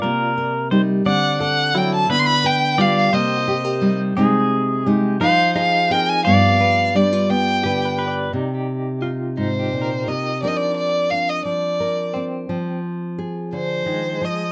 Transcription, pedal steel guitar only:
0.02 A#4
0.71 C5
1.06 D5
2.10 B4
2.78 D5
3.13 C5
4.17 G#4
4.89 G4
5.21 C5
5.96 A#4
6.25 D5
7.99 B4

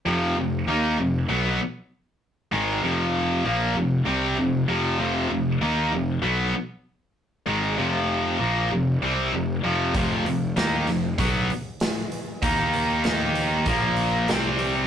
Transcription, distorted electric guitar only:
0.06 F2 C3 F3
0.37 F2 C3
0.68 D#3 A#3 D#4
0.98 F2 C3
1.29 B2 F#3 B3
2.52 G#2 D#3 G#3
2.83 F2 C3 F3
3.45 A#2 F3 A#3
3.76 F2 C3
4.06 C3 G3 C4
4.39 F2 C3
4.68 F2 C3 F3
4.98 F2 C3 F3
5.30 F2 C3
5.61 D#3 A#3 D#4
5.92 F2 C3
6.22 B2 F#3 B3
7.46 G#2 D#3 G#3
7.78 F2 C3 F3
8.39 A#2 F3 A#3
8.71 F2 C3
9.02 C3 G3 C4
9.33 F2 C3
9.63 F2 C3 F3
9.95 F2 C3 F3
10.26 F2 C3
10.56 D#3 A#3 D#4
10.87 F2 C3
11.19 B2 F#3 B3
12.43 D#3 A#3 D#4
13.67 A#2 F3 A#3
14.29 C3 G3 C4

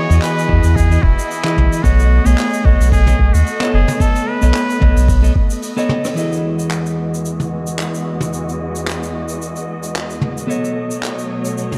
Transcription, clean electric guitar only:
0.09 E3 E4 G#4 D#5
0.48 E3 E4 G#4 D#5
0.90 E3 E4 G#4 D#5
1.44 E3 E4 G#4 D#5
1.83 B3 A4 C#5 D#5
2.25 A3 B3 C#5 D#5
2.64 B3 A4 C#5 D#5
3.06 B3 A4 C#5 D#5
3.60 B3 A4 C#5 D#5
4.00 B3 A4 C#5 D#5
4.41 B3 A4 C#5 D#5
4.80 B3 A4 C#5 D#5
5.22 B3 A4 C#5 D#5
5.76 B3 A4 C#5 D#5
6.15 E3 E4 G#4
6.19 D#5
10.47 B3 A4 C#5 D#5

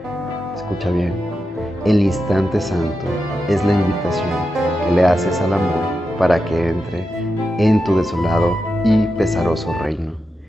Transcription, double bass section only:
0.05 G#1
0.55 G#1
1.06 A1
1.56 E1
2.06 C2
2.56 C2
3.06 D2
3.56 D2
4.05 E2
4.55 E2
5.05 F2
5.56 E2
6.08 A1
7.12 A1
7.63 E1
8.14 G#1
8.65 G#1
9.14 A1
9.65 E1

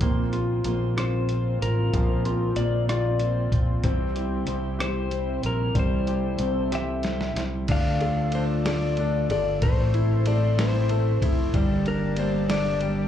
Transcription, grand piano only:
0.02 A#3
0.33 F4
0.65 A#3
0.97 F4
1.94 F3
2.25 F4
2.58 A#3
2.89 F4
3.84 C4
4.15 G4
4.47 C4
4.79 G4
5.75 G3
6.08 G4
6.40 C4
6.73 G4
7.70 D4
8.01 A4
8.34 D4
8.66 A4
8.99 D4
9.31 A4
9.62 A3
9.94 E4
10.27 A3
10.59 E4
10.90 A3
11.22 E4
11.54 G3
11.87 D4
12.18 G3
12.50 D4
12.82 G3

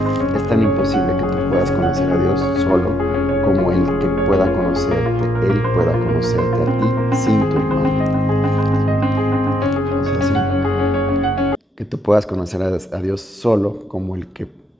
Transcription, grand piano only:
Already playing: C4 G#4 C5 D#5
0.06 C5
0.20 C#4
0.35 G#4
0.49 C#4
0.64 C#5
0.79 C#4
0.94 F#5
1.08 C#4
1.23 G#4
1.38 C#4
1.53 C#5
1.67 C#4
1.82 F#5
1.97 C#4
2.11 G#4
2.26 C#4
2.41 C#5
2.56 C#4
2.70 F4
2.85 C#4
3.00 G#4
3.14 C#4
3.29 C#5
3.44 C#4
3.58 F4
3.73 C#4
3.88 G#4
4.03 C#4
4.18 C#5
4.33 C#4
4.47 F4
4.62 C#4
4.76 G#4
4.91 A#3
5.06 F4
5.21 A#3
5.35 A#4
5.50 A#3
5.64 C5
5.79 A#3
5.94 F4
6.09 A#3
6.23 A#4
6.38 C5
6.53 F4
6.67 C4
6.82 C5
6.97 A#3
7.12 C4
7.27 C4
7.41 G#4
7.56 C4
7.71 C5
7.85 C4
8.00 D#5
8.14 C4
8.29 G#4
8.44 C4
8.58 C5
8.73 C4
8.88 D#5
9.02 C4
9.17 G#4
9.32 C4
9.47 C4
9.62 C#4
9.76 G#4
9.91 C#4
10.06 C#5
10.21 C#4
10.35 F#5
10.50 C#4
10.65 G#4
10.79 C#4
10.94 C#5
11.09 C#4
11.23 F#5
11.38 C#4

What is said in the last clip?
Es tan imposible que tú puedas conocer a Dios solo como el que pueda conocerte, Él pueda conocerte a ti sin tu hermano. O sea, sí que tú puedas conocer a Dios solo como el que